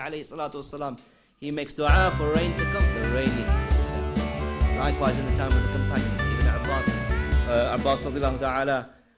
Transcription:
0.05 closed hi-hat
0.52 closed hi-hat
0.98 closed hi-hat
1.43 closed hi-hat
1.88 C2 C3 E3 G3 D4 G4 C5, kick, closed hi-hat
2.11 C2 G3 D4 G4, closed hi-hat
2.33 C2 E3 G3 D4 G4, snare, closed hi-hat
2.57 C2 E3 G3 D4 G4 D5, closed hi-hat
2.80 C2 C3 E3 G3 D4 G4, kick, closed hi-hat
3.03 C2 D4 G4 B4, snare, closed hi-hat
3.07 G3
3.25 A1 E3 G3 D4, snare, closed hi-hat
3.30 G4
3.38 snare
3.47 C2 G3 G4 A4, kick, closed hi-hat
3.52 G3 D4
3.71 D2 D3 F#3 A3 D4 F#4, kick, closed hi-hat
3.93 D2 D4 F#4, closed hi-hat
3.98 A3
4.15 D2 F#3 A3 D4, snare, closed hi-hat
4.19 F#4 D5
4.37 D2 D3 D4 F#4 G4 C5, closed hi-hat
4.42 A3
4.60 D2 D3 F#3 A3 D4 F#4, kick, closed hi-hat
4.83 D2 A3 D4 F#4, kick, snare, closed hi-hat
5.06 B1 D3 F#3 A3 D4 F#4, snare, closed hi-hat
5.28 F#1 A3 D4 F#4, kick, closed hi-hat
5.32 A3
5.50 G1 G3 B3 D4 B4, kick, closed hi-hat
5.54 A4
5.73 G1 D4 A4, closed hi-hat
5.78 B3
5.96 G1 G3 B3 D4, snare, closed hi-hat
6.00 A4
6.18 C#2 G3 A4 D5, closed hi-hat
6.22 B3 D4
6.41 D2 D3 F#3 A3 D4 F#4, kick, closed hi-hat
6.64 D2 A3 D4 F#4 C#5, closed hi-hat
6.86 B1 F#3 A3 D4 F#4, snare, closed hi-hat
7.09 D2 A3 D4 F#4 B4, kick, closed hi-hat
7.32 D2 D3 B3 D4 F#4, kick, closed hi-hat
7.54 D2 B3 D4 F#4, closed hi-hat
7.76 D2 D3 B3 D4 F#4, snare, closed hi-hat
7.80 B4
7.99 D2 D3 B3 D4 F#4, closed hi-hat
8.03 E5
8.22 A1 A2 E3 B3 C#4 E4, kick, closed hi-hat
8.27 B4
8.43 A1 B3 C#4 E4, kick, closed hi-hat
8.49 A4
8.67 G1 E3 B3 C#4 E4, snare, closed hi-hat
8.90 A1 B3 C#4 E4, kick, closed hi-hat

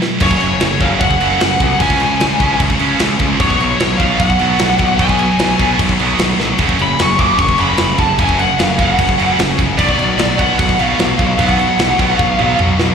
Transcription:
0.02 B2 F#3, snare
0.20 F#1 F#2 C#3 F#3 C#5, kick, crash
0.29 F#2 C#3, kick
0.36 F#2 C#3, crash
0.42 F#1 F#2 C#3
0.52 F#2 C#3
0.60 F#1 F#2 C#3, snare, crash
0.67 F#2 C#3
0.75 F#2 C#3
0.80 F#1 F#2 F#3 F5, kick, crash
0.84 C#3
0.91 F#2 C#3
0.97 F#2 C#3 F#5, kick, crash
1.01 F#1 F#2
1.08 F#2 C#3, kick
1.16 C#3
1.20 F#1 F#2 C#3 F#3, crash
1.29 F#2 C#3
1.36 F#2
1.40 F#1 F#2 C#3, snare, crash
1.48 F#2 C#3
1.56 C2 F#2 C#3, kick, crash
1.63 F#2 C#3
1.71 F#2 C#3
1.80 C#2 C#3 F3 G#3 C#4 G#5, kick, crash
1.89 C#3 F3, kick
1.96 C#3 F3, crash
2.01 C#3 F3 G#3
2.12 C#3 F3
2.19 C#2 C#3 F3 G#3, snare, crash
2.26 C#3 F3
2.34 C#3 F3
2.40 C#2 C#3 F3 G#3 C#4, kick, crash
2.49 C#3 F3
2.57 C#2 C#3 F3, kick, crash
2.61 C#3 F3 G#3
2.70 C#3 F3, kick
2.79 C#2 C#3 F3 G#3 C#4, crash
2.88 C#3 F3
2.95 C#3 F3
2.99 C#2 C#3 F3 G#3, snare, crash
3.09 C#3 F3
3.18 C#2 C#3 F3 G#3, kick, crash
3.25 C#3 F3
3.32 C#3 F3
3.39 B1 B2 F#3 B3 C#5, kick, crash
3.45 B2 F#3
3.50 B2, kick
3.55 F#3
3.60 B1 B2 F#3, crash
3.70 B2 F#3
3.76 B2 F#3
3.80 B1 B2, snare, crash
3.84 B2 F#3
3.92 B2 F#3
3.98 B1 B2 F#3 B3 F5, kick, crash
4.08 B2 F#3
4.14 B2 F#3
4.18 B1 F#5, kick, crash
4.23 B2 F#3
4.30 B2 F#3, kick
4.39 B1 B2 F#3 B3, crash
4.45 B2 F#3
4.53 B2 F#3
4.59 B1 B2 F#3, snare, crash
4.69 B2 F#3
4.75 B2 F#3, crash
4.79 B1 B2, kick
4.85 F#3
4.92 B2 F#3
4.98 B1 B2 F#3 B3 G#5, kick, crash
5.08 B2 F#3, kick
5.15 B2 F#3, crash
5.23 B2 F#3
5.31 B2 F#3
5.38 B1 B2 F#3, snare, crash
5.45 B2 F#3
5.53 B2 F#3
5.59 B1 B2 F#3 B3, kick, crash
5.69 B2 F#3
5.76 B1 B2 F#3, kick, crash
5.80 B2 F#3
5.84 B2
5.89 B2 F#3, kick
5.98 B1 B2 F#3 B3, crash
6.06 B2 F#3
6.14 B2 F#3
6.19 B1 B2 F#3, snare, crash
6.29 B2 F#3
6.36 B1 B2 F#3, snare
6.40 B2
6.45 B2 F#3
6.52 B2 F#3
6.58 F#1 F#2 C#3 F#3, kick, crash
6.65 F#2 C#3
6.69 F#2, kick
6.74 C#3
6.79 F#1 F#2 C#3 B5, crash
6.88 F#2 C#3
6.96 F#2 C#3, snare, crash
7.00 F#1 C#3 C#6
7.04 F#2
7.12 F#2 C#3
7.18 F#1 F#2 C#3 F#3 D6, kick, crash
7.26 F#2 C#3
7.33 F#2 C#3
7.39 F#1 F#2 C#3 C#6, kick, crash
7.49 F#2 C#3, kick
7.56 F#2 C#3 F#3, crash
7.60 F#1 F#2 B5
7.64 C#3
7.71 F#2 C#3
7.77 F#1 F#2 C#3, snare, crash
7.87 F#2 C#3
7.95 F#1 F#2 C#3, crash
7.99 F#2 A5, kick
8.04 C#3
8.10 F#2 C#3
8.18 F#1 F#2 C#3 F#3 G#5, kick, crash
8.26 F#2 C#3, kick
8.33 F#2 C#3
8.39 F#2 C#3 F#5, crash
8.48 F#2 C#3
8.56 F#1 F#2 C#3 F5, crash
8.60 snare
8.64 F#2 C#3
8.72 F#2 C#3
8.79 F#1 F#2 C#3 F#3 F#5, kick, crash
8.87 F#2 C#3
8.95 F#1 F#2 C#3, kick, crash
9.02 F#2 C#3
9.09 F#2 C#3, kick
9.18 F#1 F#2 C#3 F#3, crash
9.25 F#2 C#3
9.32 F#2 C#3
9.39 F#1 F#2 C#3, snare, crash
9.48 F#2 C#3
9.55 F#1 F#2 C#3, kick, crash
9.63 F#2 C#3
9.71 F#2 C#3
9.78 B1 B2 F#3 B3 D5, kick, crash
9.85 B2 F#3, kick
9.93 B2 F#3
9.98 B1 B2 F#3, crash
10.08 B2 F#3
10.15 B1 B2 F#3, crash
10.20 B2 F#3, snare
10.31 B2 F#3
10.38 B1 B2 F#3 B3 F#5, kick, crash
10.46 B2 F#3
10.52 B2 F#3
10.59 B1 B2 F#3 F#5, kick, crash
10.68 B2 F#3, kick
10.76 B1 B2 F#3 F5, crash
10.80 B2 F#3 B3
10.91 B2 F#3
10.98 B1 B2 F#3, snare, crash
11.06 B2 F#3
11.13 B2 F#3
11.19 B1 B2 F#3, kick, crash
11.29 B2 F#3
11.37 B1 B2 F#3 B3 F#5, kick, crash
11.45 B2 F#3
11.49 B2, kick
11.54 F#3
11.59 B2 F#3, crash
11.69 B2 F#3
11.76 B1 B2 F#3, snare, crash
11.83 B2 F#3
11.91 B2 F#3
11.99 B1 B2 F#3 B3, kick, crash
12.06 B2 F#3
12.16 B1 B2 F#3 F5, kick
12.22 B2 F#3
12.31 B2 F#3
12.37 B1 B2 F#3 B3, mid tom
12.46 B2 F#3
12.52 B2 F#3
12.59 B1 B2 F#3, mid tom
12.68 B2 F#3
12.76 B1 B2 F#3, snare
12.84 B2 F#3
12.91 B2

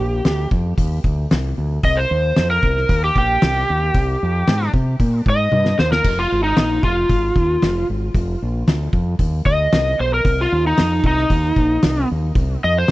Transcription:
Already playing: G4
0.00 A#1
0.25 D2, snare, open hi-hat
0.51 F2, kick
0.78 D#2, kick, open hi-hat
1.04 D2, kick
1.31 C2, snare, open hi-hat
1.58 D2
1.83 C2 D#5, kick, open hi-hat
1.97 C5
2.11 D#2
2.36 F2, snare, open hi-hat
2.51 A#4
2.63 C2, kick
2.77 snare
2.89 D#2, kick, open hi-hat
3.04 G4
3.16 A#1 G4, kick
3.42 C2, snare, open hi-hat
3.70 D#2
3.94 C2, kick, open hi-hat
4.23 F2
4.47 G#2, snare, open hi-hat
4.62 snare
4.74 C3, kick
5.00 A#2, kick, open hi-hat
5.26 G#2 D#5, kick
5.52 G2, high tom
5.65 snare
5.79 D#2 C5, snare
5.92 A#4, snare
6.04 F1, kick, open hi-hat, crash
6.19 F4
6.32 G#1
6.43 D#4
6.56 A#1, snare, open hi-hat
6.83 F1 F4, kick
7.09 G#1, kick, open hi-hat
7.36 D#2, kick
7.62 F1, snare, open hi-hat
7.90 G#1
8.14 F1, kick, open hi-hat
8.42 A#1
8.67 D2, snare, open hi-hat
8.93 F2, kick
9.19 D#2, kick, open hi-hat
9.45 D2 D#5, kick
9.72 C2, snare, open hi-hat
10.00 B1 C5
10.14 A#4
10.25 C2, kick, open hi-hat
10.41 F4
10.52 D#2
10.67 D#4
10.77 F2, snare, open hi-hat
11.04 C2 D#4, kick
11.17 snare
11.30 D#2, kick, open hi-hat
11.56 A#1, kick
11.82 C2, snare, open hi-hat
12.11 D#2
12.35 C2, kick, open hi-hat
12.64 F2 D#5
12.78 C5
12.88 open hi-hat

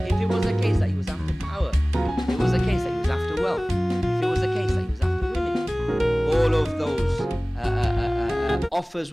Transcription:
0.10 F#2 G#4 G#5, ride
0.29 F#3 B3 F4 A#4, snare
0.42 G#2, hi-hat pedal, ride
0.62 F3 A#3 D#4 G#4, ride
0.75 F#2
1.07 F2, hi-hat pedal, ride
1.19 D#2
1.28 C#2, ride
1.40 D#2 C#6, ride
1.60 muted upright bass stroke, kick
1.73 D2, hi-hat pedal, ride
1.93 C#3 F#3 B3 F4 A#5, ride
2.05 C#2 G#5
2.17 snare
2.28 snare
2.39 B1 F3 A#3 D#4 F#4 G#4, snare, hi-hat pedal
2.59 kick, crash
2.71 D#2 F4
3.04 E2 G#4, hi-hat pedal, ride
3.24 ride
3.37 F2 A#4, ride
3.57 F#4, muted upright bass stroke
3.69 F#2 F4, hi-hat pedal, ride
3.90 snare, ride
4.02 A#2 F4, ride
4.22 F#4, ride
4.35 G#2, hi-hat pedal, ride
4.56 ride
4.68 F#2, snare, ride
4.89 muted upright bass stroke, kick
5.01 F2 F#4, hi-hat pedal, ride
5.22 F#4, muted upright bass stroke, kick
5.34 D#2 F4, ride
5.55 snare
5.67 C2 G#4, hi-hat pedal, ride
5.79 A#1
5.88 F#1 D#3 G#3 C#4 F#4 A#4
6.00 A#1 A#4, ride
6.32 G#1 F#4, hi-hat pedal, ride
6.53 ride
6.65 F#1 D#4, ride
6.85 A#4, snare
6.98 F1, hi-hat pedal, ride
7.18 C#3 F#3 C4 F4 G#4, ride
7.30 F#1, ride
7.63 G#1 F#4, hi-hat pedal
7.83 F4, kick, ride
7.96 A#1
8.29 C#2 G#4, hi-hat pedal, ride
8.49 C#3 F#3 C4 F4 G#4, ride
8.62 D#2 A#4, ride

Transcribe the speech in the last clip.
if it was the case that he was after power, if it was the case that he was after wealth, if it was the case that he was after women, all of those uh, uh, uh, offers